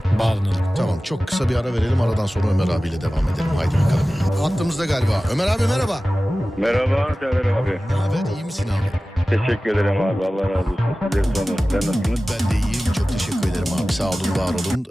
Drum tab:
HH |--------------------------------|--------------------------------|--------------------------------|--------------------------------|
T2 |--------------------------------|--------------------------------|--------------------------------|--------------------------------|
BD |--------------------------------|--------------------------------|--------------------------------|--------------------------------|

HH |--------------------------------|--------------------------------|x-x-o-x-x-x-o-x-x-x-o-x-x-x-oxx-|x-x-o-x-x-x-o-x-x-x-o-x-x-x-oxx-|
T2 |--------------------------------|--------------------------------|--o---o---o---o---o---o---o---o-|--o---o---o---o---o---o---o---o-|
BD |--------------------------------|--------------------------------|o-------o-------o-------o-------|o-------o-------o-------o-------|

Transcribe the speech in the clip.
Bağlanalım. Tamam çok kısa bir ara verelim aradan sonra Ömer abiyle devam edelim. Haydi bakalım. Hattımızda galiba. Ömer abi merhaba. Merhaba Serdar abi. Ne haber iyi misin abi? Teşekkür ederim abi. Allah razı olsun. Sizleri sormalı. Sizler nasılsınız? Ben de iyiyim çok teşekkür ederim abi sağ olun var olun.